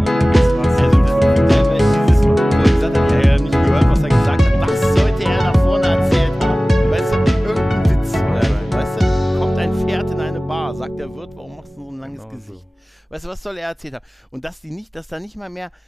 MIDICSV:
0, 0, Header, 1, 7, 480
1, 0, Start_track
1, 0, Key_signature, 3, "minor"
1, 0, Tempo, 576923
1, 1732, Time_signature, 4, 2, 24, 8
1, 12375, End_track
2, 0, Start_track
2, 0, Title_t, "Synth pluck"
2, 0, Program_c, 0, 84
2, 3654, Note_on_c, 0, 73, 103
2, 3846, Note_off_c, 0, 73, 0
2, 4013, Note_on_c, 0, 73, 76
2, 4109, Note_off_c, 0, 73, 0
2, 4134, Note_on_c, 0, 76, 72
2, 4230, Note_off_c, 0, 76, 0
2, 4495, Note_on_c, 0, 78, 73
2, 4590, Note_off_c, 0, 78, 0
2, 4857, Note_on_c, 0, 78, 81
2, 5048, Note_off_c, 0, 78, 0
2, 5095, Note_on_c, 0, 76, 79
2, 5190, Note_off_c, 0, 76, 0
2, 5334, Note_on_c, 0, 78, 79
2, 5430, Note_off_c, 0, 78, 0
2, 5574, Note_on_c, 0, 73, 105
2, 5766, Note_off_c, 0, 73, 0
2, 5931, Note_on_c, 0, 73, 71
2, 6028, Note_off_c, 0, 73, 0
2, 6051, Note_on_c, 0, 76, 84
2, 6148, Note_off_c, 0, 76, 0
2, 6412, Note_on_c, 0, 78, 73
2, 6509, Note_off_c, 0, 78, 0
2, 6772, Note_on_c, 0, 76, 70
2, 7110, Note_off_c, 0, 76, 0
2, 7491, Note_on_c, 0, 78, 80
2, 8898, Note_off_c, 0, 78, 0
2, 12375, End_track
3, 0, Start_track
3, 0, Title_t, "Soft synth lead"
3, 0, Program_c, 1, 80
3, 296, Note_on_c, 1, 71, 113
3, 774, Note_on_c, 1, 73, 114
3, 787, Note_off_c, 1, 71, 0
3, 1249, Note_off_c, 1, 73, 0
3, 1254, Note_on_c, 1, 73, 111
3, 1493, Note_on_c, 1, 68, 104
3, 1506, Note_off_c, 1, 73, 0
3, 3173, Note_off_c, 1, 68, 0
3, 3892, Note_on_c, 1, 69, 95
3, 4372, Note_on_c, 1, 71, 100
3, 4384, Note_off_c, 1, 69, 0
3, 4491, Note_on_c, 1, 69, 95
3, 4503, Note_off_c, 1, 71, 0
3, 4611, Note_on_c, 1, 73, 114
3, 4624, Note_off_c, 1, 69, 0
3, 5090, Note_off_c, 1, 73, 0
3, 5095, Note_on_c, 1, 71, 95
3, 5317, Note_off_c, 1, 71, 0
3, 5336, Note_on_c, 1, 69, 100
3, 6981, Note_off_c, 1, 69, 0
3, 7492, Note_on_c, 1, 66, 97
3, 10044, Note_off_c, 1, 66, 0
3, 12375, End_track
4, 0, Start_track
4, 0, Title_t, "Grand piano"
4, 0, Program_c, 2, 0
4, 52, Note_on_c, 2, 68, 101
4, 53, Note_on_c, 2, 59, 96
4, 53, Note_on_c, 2, 64, 87
4, 145, Note_off_c, 2, 68, 0
4, 146, Note_off_c, 2, 59, 0
4, 146, Note_off_c, 2, 64, 0
4, 172, Note_on_c, 2, 59, 74
4, 172, Note_on_c, 2, 68, 81
4, 173, Note_on_c, 2, 64, 68
4, 358, Note_off_c, 2, 59, 0
4, 358, Note_off_c, 2, 68, 0
4, 359, Note_off_c, 2, 64, 0
4, 530, Note_on_c, 2, 59, 76
4, 531, Note_on_c, 2, 64, 71
4, 531, Note_on_c, 2, 68, 84
4, 718, Note_off_c, 2, 59, 0
4, 718, Note_off_c, 2, 64, 0
4, 718, Note_off_c, 2, 68, 0
4, 1012, Note_on_c, 2, 59, 78
4, 1012, Note_on_c, 2, 64, 74
4, 1012, Note_on_c, 2, 68, 83
4, 1105, Note_off_c, 2, 59, 0
4, 1105, Note_off_c, 2, 64, 0
4, 1105, Note_off_c, 2, 68, 0
4, 1132, Note_on_c, 2, 59, 68
4, 1132, Note_on_c, 2, 64, 65
4, 1132, Note_on_c, 2, 68, 77
4, 1318, Note_off_c, 2, 59, 0
4, 1318, Note_off_c, 2, 64, 0
4, 1318, Note_off_c, 2, 68, 0
4, 1493, Note_on_c, 2, 59, 77
4, 1493, Note_on_c, 2, 64, 70
4, 1493, Note_on_c, 2, 68, 89
4, 1679, Note_off_c, 2, 59, 0
4, 1679, Note_off_c, 2, 64, 0
4, 1679, Note_off_c, 2, 68, 0
4, 1973, Note_on_c, 2, 59, 79
4, 1973, Note_on_c, 2, 64, 74
4, 1973, Note_on_c, 2, 66, 88
4, 2066, Note_off_c, 2, 59, 0
4, 2066, Note_off_c, 2, 64, 0
4, 2066, Note_off_c, 2, 66, 0
4, 2094, Note_on_c, 2, 64, 79
4, 2094, Note_on_c, 2, 68, 96
4, 2095, Note_on_c, 2, 59, 89
4, 2279, Note_off_c, 2, 64, 0
4, 2280, Note_off_c, 2, 59, 0
4, 2280, Note_off_c, 2, 68, 0
4, 2453, Note_on_c, 2, 59, 93
4, 2453, Note_on_c, 2, 64, 83
4, 2453, Note_on_c, 2, 68, 98
4, 2639, Note_off_c, 2, 59, 0
4, 2639, Note_off_c, 2, 64, 0
4, 2639, Note_off_c, 2, 68, 0
4, 2933, Note_on_c, 2, 68, 100
4, 2934, Note_on_c, 2, 59, 93
4, 2934, Note_on_c, 2, 64, 84
4, 3026, Note_off_c, 2, 59, 0
4, 3026, Note_off_c, 2, 64, 0
4, 3026, Note_off_c, 2, 68, 0
4, 3052, Note_on_c, 2, 59, 82
4, 3052, Note_on_c, 2, 64, 75
4, 3052, Note_on_c, 2, 68, 93
4, 3238, Note_off_c, 2, 59, 0
4, 3238, Note_off_c, 2, 64, 0
4, 3238, Note_off_c, 2, 68, 0
4, 3413, Note_on_c, 2, 59, 93
4, 3414, Note_on_c, 2, 64, 83
4, 3414, Note_on_c, 2, 68, 101
4, 3599, Note_off_c, 2, 59, 0
4, 3599, Note_off_c, 2, 64, 0
4, 3599, Note_off_c, 2, 68, 0
4, 3893, Note_on_c, 2, 61, 72
4, 3893, Note_on_c, 2, 66, 67
4, 3894, Note_on_c, 2, 69, 83
4, 4079, Note_off_c, 2, 61, 0
4, 4079, Note_off_c, 2, 66, 0
4, 4079, Note_off_c, 2, 69, 0
4, 4372, Note_on_c, 2, 66, 67
4, 4373, Note_on_c, 2, 61, 71
4, 4373, Note_on_c, 2, 69, 81
4, 4559, Note_off_c, 2, 61, 0
4, 4559, Note_off_c, 2, 66, 0
4, 4559, Note_off_c, 2, 69, 0
4, 4852, Note_on_c, 2, 61, 71
4, 4852, Note_on_c, 2, 66, 68
4, 4852, Note_on_c, 2, 69, 81
4, 5038, Note_off_c, 2, 61, 0
4, 5038, Note_off_c, 2, 66, 0
4, 5039, Note_off_c, 2, 69, 0
4, 5331, Note_on_c, 2, 61, 74
4, 5331, Note_on_c, 2, 66, 66
4, 5331, Note_on_c, 2, 68, 80
4, 5518, Note_off_c, 2, 61, 0
4, 5518, Note_off_c, 2, 66, 0
4, 5518, Note_off_c, 2, 68, 0
4, 5811, Note_on_c, 2, 61, 72
4, 5812, Note_on_c, 2, 66, 68
4, 5812, Note_on_c, 2, 69, 80
4, 5998, Note_off_c, 2, 61, 0
4, 5998, Note_off_c, 2, 66, 0
4, 5998, Note_off_c, 2, 69, 0
4, 6291, Note_on_c, 2, 66, 76
4, 6291, Note_on_c, 2, 69, 92
4, 6292, Note_on_c, 2, 61, 81
4, 6478, Note_off_c, 2, 61, 0
4, 6478, Note_off_c, 2, 66, 0
4, 6478, Note_off_c, 2, 69, 0
4, 6771, Note_on_c, 2, 66, 74
4, 6771, Note_on_c, 2, 69, 91
4, 6772, Note_on_c, 2, 61, 81
4, 6958, Note_off_c, 2, 61, 0
4, 6958, Note_off_c, 2, 66, 0
4, 6958, Note_off_c, 2, 69, 0
4, 7252, Note_on_c, 2, 61, 82
4, 7252, Note_on_c, 2, 66, 75
4, 7253, Note_on_c, 2, 69, 88
4, 7438, Note_off_c, 2, 61, 0
4, 7439, Note_off_c, 2, 66, 0
4, 7439, Note_off_c, 2, 69, 0
4, 7475, Note_on_c, 2, 61, 70
4, 7491, Note_on_c, 2, 66, 68
4, 7508, Note_on_c, 2, 69, 79
4, 10618, Note_off_c, 2, 61, 0
4, 10627, Note_off_c, 2, 66, 0
4, 10635, Note_off_c, 2, 69, 0
4, 12375, End_track
5, 0, Start_track
5, 0, Title_t, "Analog synth pad"
5, 0, Program_c, 3, 89
5, 0, Note_on_c, 3, 49, 85
5, 0, Note_on_c, 3, 52, 79
5, 0, Note_on_c, 3, 56, 79
5, 0, Note_on_c, 3, 59, 77
5, 0, Note_on_c, 3, 64, 77
5, 1713, Note_off_c, 3, 59, 0
5, 1731, Note_on_c, 3, 61, 76
5, 3618, Note_off_c, 3, 52, 0
5, 3619, Note_off_c, 3, 49, 0
5, 3619, Note_off_c, 3, 56, 0
5, 3619, Note_off_c, 3, 64, 0
5, 3633, Note_off_c, 3, 61, 0
5, 3651, Note_on_c, 3, 49, 75
5, 3651, Note_on_c, 3, 61, 75
5, 3651, Note_on_c, 3, 66, 89
5, 3652, Note_on_c, 3, 54, 75
5, 3653, Note_on_c, 3, 45, 84
5, 5553, Note_off_c, 3, 66, 0
5, 5573, Note_on_c, 3, 64, 89
5, 7458, Note_off_c, 3, 61, 0
5, 7459, Note_off_c, 3, 49, 0
5, 7459, Note_off_c, 3, 54, 0
5, 7460, Note_off_c, 3, 45, 0
5, 7473, Note_off_c, 3, 64, 0
5, 7493, Note_on_c, 3, 49, 81
5, 7493, Note_on_c, 3, 54, 72
5, 7493, Note_on_c, 3, 66, 70
5, 7494, Note_on_c, 3, 57, 71
5, 7495, Note_on_c, 3, 69, 85
5, 10045, Note_off_c, 3, 49, 0
5, 10045, Note_off_c, 3, 54, 0
5, 10045, Note_off_c, 3, 57, 0
5, 10045, Note_off_c, 3, 66, 0
5, 10046, Note_off_c, 3, 69, 0
5, 12375, End_track
6, 0, Start_track
6, 0, Title_t, "Fretless electric bass"
6, 0, Program_c, 4, 35
6, 170, Note_on_c, 4, 28, 111
6, 259, Note_off_c, 4, 28, 0
6, 292, Note_on_c, 4, 28, 103
6, 380, Note_off_c, 4, 28, 0
6, 531, Note_on_c, 4, 28, 94
6, 620, Note_off_c, 4, 28, 0
6, 650, Note_on_c, 4, 28, 95
6, 739, Note_off_c, 4, 28, 0
6, 772, Note_on_c, 4, 28, 114
6, 860, Note_off_c, 4, 28, 0
6, 1010, Note_on_c, 4, 28, 100
6, 1099, Note_off_c, 4, 28, 0
6, 1130, Note_on_c, 4, 28, 102
6, 1219, Note_off_c, 4, 28, 0
6, 1251, Note_on_c, 4, 35, 97
6, 1340, Note_off_c, 4, 35, 0
6, 1491, Note_on_c, 4, 32, 92
6, 1580, Note_off_c, 4, 32, 0
6, 1732, Note_on_c, 4, 28, 121
6, 1820, Note_off_c, 4, 28, 0
6, 1851, Note_on_c, 4, 28, 102
6, 1940, Note_off_c, 4, 28, 0
6, 2091, Note_on_c, 4, 28, 94
6, 2180, Note_off_c, 4, 28, 0
6, 2212, Note_on_c, 4, 28, 110
6, 2300, Note_off_c, 4, 28, 0
6, 2451, Note_on_c, 4, 28, 102
6, 2540, Note_off_c, 4, 28, 0
6, 2572, Note_on_c, 4, 28, 99
6, 2660, Note_off_c, 4, 28, 0
6, 2693, Note_on_c, 4, 28, 99
6, 2781, Note_off_c, 4, 28, 0
6, 2932, Note_on_c, 4, 28, 99
6, 3020, Note_off_c, 4, 28, 0
6, 3052, Note_on_c, 4, 28, 99
6, 3140, Note_off_c, 4, 28, 0
6, 3173, Note_on_c, 4, 35, 102
6, 3261, Note_off_c, 4, 35, 0
6, 3413, Note_on_c, 4, 32, 96
6, 3501, Note_off_c, 4, 32, 0
6, 3653, Note_on_c, 4, 30, 102
6, 3741, Note_off_c, 4, 30, 0
6, 3775, Note_on_c, 4, 30, 91
6, 3862, Note_off_c, 4, 30, 0
6, 4014, Note_on_c, 4, 30, 89
6, 4101, Note_off_c, 4, 30, 0
6, 4133, Note_on_c, 4, 30, 109
6, 4221, Note_off_c, 4, 30, 0
6, 4374, Note_on_c, 4, 30, 92
6, 4461, Note_off_c, 4, 30, 0
6, 4494, Note_on_c, 4, 30, 95
6, 4582, Note_off_c, 4, 30, 0
6, 4614, Note_on_c, 4, 30, 101
6, 4701, Note_off_c, 4, 30, 0
6, 4854, Note_on_c, 4, 30, 96
6, 4941, Note_off_c, 4, 30, 0
6, 4974, Note_on_c, 4, 30, 92
6, 5062, Note_off_c, 4, 30, 0
6, 5092, Note_on_c, 4, 37, 82
6, 5180, Note_off_c, 4, 37, 0
6, 5333, Note_on_c, 4, 33, 85
6, 5421, Note_off_c, 4, 33, 0
6, 5572, Note_on_c, 4, 30, 99
6, 5660, Note_off_c, 4, 30, 0
6, 5694, Note_on_c, 4, 30, 96
6, 5782, Note_off_c, 4, 30, 0
6, 5934, Note_on_c, 4, 30, 90
6, 6021, Note_off_c, 4, 30, 0
6, 6052, Note_on_c, 4, 30, 102
6, 6140, Note_off_c, 4, 30, 0
6, 6293, Note_on_c, 4, 30, 90
6, 6381, Note_off_c, 4, 30, 0
6, 6413, Note_on_c, 4, 30, 91
6, 6501, Note_off_c, 4, 30, 0
6, 6533, Note_on_c, 4, 30, 100
6, 6621, Note_off_c, 4, 30, 0
6, 6773, Note_on_c, 4, 30, 98
6, 6861, Note_off_c, 4, 30, 0
6, 6892, Note_on_c, 4, 30, 91
6, 6980, Note_off_c, 4, 30, 0
6, 7012, Note_on_c, 4, 37, 86
6, 7100, Note_off_c, 4, 37, 0
6, 7253, Note_on_c, 4, 33, 82
6, 7341, Note_off_c, 4, 33, 0
6, 7492, Note_on_c, 4, 30, 91
6, 10627, Note_off_c, 4, 30, 0
6, 12375, End_track
7, 0, Start_track
7, 0, Title_t, "Drums"
7, 53, Note_on_c, 9, 42, 75
7, 136, Note_off_c, 9, 42, 0
7, 171, Note_on_c, 9, 42, 58
7, 254, Note_off_c, 9, 42, 0
7, 290, Note_on_c, 9, 38, 113
7, 292, Note_on_c, 9, 36, 117
7, 292, Note_on_c, 9, 42, 75
7, 373, Note_off_c, 9, 38, 0
7, 375, Note_off_c, 9, 36, 0
7, 375, Note_off_c, 9, 42, 0
7, 414, Note_on_c, 9, 42, 52
7, 497, Note_off_c, 9, 42, 0
7, 533, Note_on_c, 9, 42, 54
7, 616, Note_off_c, 9, 42, 0
7, 651, Note_on_c, 9, 42, 64
7, 735, Note_off_c, 9, 42, 0
7, 772, Note_on_c, 9, 42, 85
7, 773, Note_on_c, 9, 36, 120
7, 856, Note_off_c, 9, 36, 0
7, 856, Note_off_c, 9, 42, 0
7, 894, Note_on_c, 9, 42, 50
7, 977, Note_off_c, 9, 42, 0
7, 1012, Note_on_c, 9, 42, 78
7, 1096, Note_off_c, 9, 42, 0
7, 1135, Note_on_c, 9, 42, 55
7, 1218, Note_off_c, 9, 42, 0
7, 1252, Note_on_c, 9, 36, 111
7, 1252, Note_on_c, 9, 38, 117
7, 1253, Note_on_c, 9, 42, 74
7, 1335, Note_off_c, 9, 36, 0
7, 1335, Note_off_c, 9, 38, 0
7, 1336, Note_off_c, 9, 42, 0
7, 1370, Note_on_c, 9, 42, 57
7, 1453, Note_off_c, 9, 42, 0
7, 1493, Note_on_c, 9, 46, 95
7, 1576, Note_off_c, 9, 46, 0
7, 1612, Note_on_c, 9, 42, 57
7, 1695, Note_off_c, 9, 42, 0
7, 1732, Note_on_c, 9, 36, 127
7, 1732, Note_on_c, 9, 42, 85
7, 1815, Note_off_c, 9, 36, 0
7, 1815, Note_off_c, 9, 42, 0
7, 1852, Note_on_c, 9, 42, 59
7, 1935, Note_off_c, 9, 42, 0
7, 1974, Note_on_c, 9, 42, 73
7, 2057, Note_off_c, 9, 42, 0
7, 2091, Note_on_c, 9, 42, 58
7, 2174, Note_off_c, 9, 42, 0
7, 2209, Note_on_c, 9, 38, 110
7, 2212, Note_on_c, 9, 36, 114
7, 2212, Note_on_c, 9, 42, 74
7, 2293, Note_off_c, 9, 38, 0
7, 2295, Note_off_c, 9, 36, 0
7, 2295, Note_off_c, 9, 42, 0
7, 2334, Note_on_c, 9, 42, 52
7, 2417, Note_off_c, 9, 42, 0
7, 2454, Note_on_c, 9, 42, 55
7, 2537, Note_off_c, 9, 42, 0
7, 2572, Note_on_c, 9, 42, 63
7, 2656, Note_off_c, 9, 42, 0
7, 2692, Note_on_c, 9, 42, 84
7, 2693, Note_on_c, 9, 36, 115
7, 2775, Note_off_c, 9, 42, 0
7, 2776, Note_off_c, 9, 36, 0
7, 2814, Note_on_c, 9, 42, 50
7, 2897, Note_off_c, 9, 42, 0
7, 2933, Note_on_c, 9, 42, 74
7, 3016, Note_off_c, 9, 42, 0
7, 3056, Note_on_c, 9, 42, 54
7, 3139, Note_off_c, 9, 42, 0
7, 3173, Note_on_c, 9, 36, 109
7, 3173, Note_on_c, 9, 48, 60
7, 3174, Note_on_c, 9, 42, 73
7, 3256, Note_off_c, 9, 36, 0
7, 3256, Note_off_c, 9, 48, 0
7, 3257, Note_off_c, 9, 42, 0
7, 3291, Note_on_c, 9, 42, 56
7, 3294, Note_on_c, 9, 47, 67
7, 3374, Note_off_c, 9, 42, 0
7, 3377, Note_off_c, 9, 47, 0
7, 3413, Note_on_c, 9, 45, 97
7, 3415, Note_on_c, 9, 46, 96
7, 3496, Note_off_c, 9, 45, 0
7, 3498, Note_off_c, 9, 46, 0
7, 3533, Note_on_c, 9, 42, 58
7, 3533, Note_on_c, 9, 43, 96
7, 3616, Note_off_c, 9, 42, 0
7, 3617, Note_off_c, 9, 43, 0
7, 3652, Note_on_c, 9, 42, 78
7, 3653, Note_on_c, 9, 36, 115
7, 3736, Note_off_c, 9, 42, 0
7, 3737, Note_off_c, 9, 36, 0
7, 3895, Note_on_c, 9, 42, 72
7, 3978, Note_off_c, 9, 42, 0
7, 4132, Note_on_c, 9, 38, 106
7, 4133, Note_on_c, 9, 36, 109
7, 4135, Note_on_c, 9, 42, 67
7, 4215, Note_off_c, 9, 38, 0
7, 4217, Note_off_c, 9, 36, 0
7, 4218, Note_off_c, 9, 42, 0
7, 4374, Note_on_c, 9, 42, 53
7, 4458, Note_off_c, 9, 42, 0
7, 4612, Note_on_c, 9, 42, 80
7, 4614, Note_on_c, 9, 36, 114
7, 4696, Note_off_c, 9, 42, 0
7, 4697, Note_off_c, 9, 36, 0
7, 4852, Note_on_c, 9, 42, 68
7, 4935, Note_off_c, 9, 42, 0
7, 5092, Note_on_c, 9, 36, 104
7, 5092, Note_on_c, 9, 38, 106
7, 5094, Note_on_c, 9, 42, 64
7, 5175, Note_off_c, 9, 36, 0
7, 5176, Note_off_c, 9, 38, 0
7, 5177, Note_off_c, 9, 42, 0
7, 5334, Note_on_c, 9, 42, 89
7, 5417, Note_off_c, 9, 42, 0
7, 5572, Note_on_c, 9, 36, 111
7, 5572, Note_on_c, 9, 42, 78
7, 5655, Note_off_c, 9, 42, 0
7, 5656, Note_off_c, 9, 36, 0
7, 5814, Note_on_c, 9, 42, 72
7, 5897, Note_off_c, 9, 42, 0
7, 6049, Note_on_c, 9, 38, 107
7, 6051, Note_on_c, 9, 42, 70
7, 6052, Note_on_c, 9, 36, 103
7, 6132, Note_off_c, 9, 38, 0
7, 6135, Note_off_c, 9, 36, 0
7, 6135, Note_off_c, 9, 42, 0
7, 6293, Note_on_c, 9, 42, 48
7, 6376, Note_off_c, 9, 42, 0
7, 6533, Note_on_c, 9, 36, 108
7, 6533, Note_on_c, 9, 42, 76
7, 6616, Note_off_c, 9, 36, 0
7, 6616, Note_off_c, 9, 42, 0
7, 6772, Note_on_c, 9, 42, 67
7, 6856, Note_off_c, 9, 42, 0
7, 7012, Note_on_c, 9, 36, 102
7, 7013, Note_on_c, 9, 38, 106
7, 7014, Note_on_c, 9, 42, 67
7, 7095, Note_off_c, 9, 36, 0
7, 7096, Note_off_c, 9, 38, 0
7, 7097, Note_off_c, 9, 42, 0
7, 7254, Note_on_c, 9, 42, 87
7, 7337, Note_off_c, 9, 42, 0
7, 7492, Note_on_c, 9, 36, 95
7, 7493, Note_on_c, 9, 49, 80
7, 7576, Note_off_c, 9, 36, 0
7, 7576, Note_off_c, 9, 49, 0
7, 12375, End_track
0, 0, End_of_file